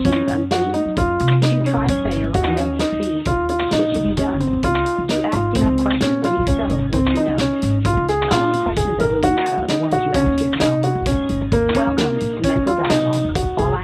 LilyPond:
<<
  \new Staff \with { instrumentName = "Grand piano" } { \time 5/4 \key des \major \tempo 4 = 131 des'4 ges'8 ees'8 f'4 ees'8 des'8 des'4 | ges'8 des'8 ees'4 f'8 f'8 ees'4 des'8 c'8 | f'4 ees'8 f'8 c'4 des'8 f'8 des'4 | c'8 ees'8 des'4 f'8 aes'8 f'4 aes'8 bes'8 |
ges'4 ees'8 ges'8 des'4 ees'8 ges'8 des'4 | bes8 des'8 bes4 des'8 f'8 ees'4 ges'8 aes'8 | }
  \new Staff \with { instrumentName = "Upright bass" } { \clef bass \time 5/4 \key des \major ges,8 ges,4~ ges,16 ges16 ges,8 c4. ges8 r16 fes,16 | ees,4~ ees,16 ees,8. ees,4 bes,,8 des,16 r16 ees,8. ees,16 | des,8 r16 des,8 r16 aes,,8. des,8. bes,8. des,8. c,16 r16 | des,8 r16 des,8 r16 aes,,8. des,8. bes,8. des,8. bes,,16 r16 |
ees,8 r16 ees,8 r16 bes,,8. ees,8. c8. ees,8. des,16 r16 | ees,8 r16 ees,8 r16 bes,,8. ees,8. c8. ees,8. c,16 r16 | }
  \new DrumStaff \with { instrumentName = "Drums" } \drummode { \time 5/4 <hh bd>8 hh8 <hh sn>8 hh8 <hh bd>8 hh8 <hh sn>8 hh8 <hh bd>8 <hh sn>8 | <hh bd>8 <hh sn>8 <hh sn>8 hh8 <hh bd>8 hh8 <hh sn>8 hh8 <hh bd>8 hh8 | <hh bd>8 hh8 <hh sn>8 hh8 <hh bd>8 hh8 <hh sn>8 <hh sn>8 <hh bd>8 hh8 | <hh bd>8 hh8 <hh sn>8 <hh sn>8 <hh bd>8 <hh sn>8 <hh sn>8 hh8 <hh bd>8 hh8 |
<hh bd>8 hh8 <hh sn>8 hh8 <hh bd>8 hh8 <hh sn>8 hh8 <hh bd sn>8 hh8 | <hh bd>8 <hh bd>8 <hh sn>8 hh8 <hh bd>8 hh8 <hh sn>8 <hh sn>8 <hh bd>8 hh8 | }
>>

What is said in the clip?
chains unseen? If you try to fail and then succeed, which have you done? Do you ask enough questions or do you settle for what you know? The only questions that really matter are the ones you ask yourself. Welcome to Mental Dialogue. All I